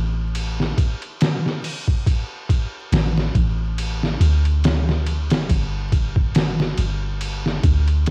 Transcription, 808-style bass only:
Already playing: A1
2.92 A1
3.35 A1
4.20 D2
5.31 E1
5.49 G1
6.78 G1
7.64 D2

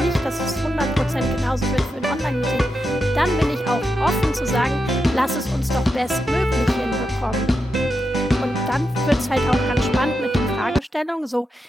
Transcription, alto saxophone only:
0.01 F4
0.15 E4
0.51 F4
0.56 E4
0.83 D4
0.97 D4
1.11 E4
2.04 D5
2.21 C5
2.34 B4
2.47 C5
2.60 B4
2.75 C5
2.87 B4
3.01 B4
3.28 A4
3.55 B4
3.82 G4
3.96 G4
4.09 A4
4.37 B4
4.51 A4
4.64 G4
4.88 F4
5.05 E4
5.18 E4
6.10 E4
6.27 A4
6.69 G4
7.75 C5
7.90 B4
8.31 G4
9.36 A4
9.53 B4
9.80 A4
9.94 C5
10.21 B4
10.36 A4
10.49 G4
10.63 F4

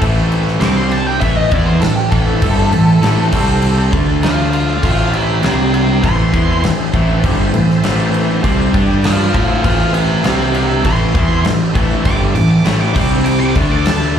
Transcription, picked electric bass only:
0.02 A1
0.61 C2
1.22 A1
1.52 E2
1.82 A1
2.12 A1
2.42 G1
2.71 A1
3.01 A1
3.33 C2
3.93 D2
4.83 A1
5.44 C2
6.04 A1
6.34 E2
6.64 A1
6.94 A1
7.24 G1
7.54 A1
7.84 A1
8.44 C2
8.74 G2
9.34 A2
9.64 A1
10.25 C2
10.84 A1
11.15 E2
11.44 A1
11.75 A1
12.05 G1
12.34 A1
12.66 A1
12.96 C2
13.56 D2

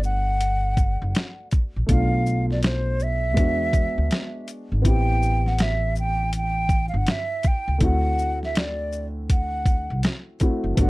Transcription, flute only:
0.05 F#5
1.90 F5
2.52 D5
2.65 C5
3.03 E5
4.88 G5
5.48 F#5
5.62 E5
5.99 G5
6.37 G5
6.89 F5
6.97 F#5
7.11 E5
7.48 G5
7.84 F#5
8.45 E5
8.58 D5
9.31 F#5
10.81 F#5

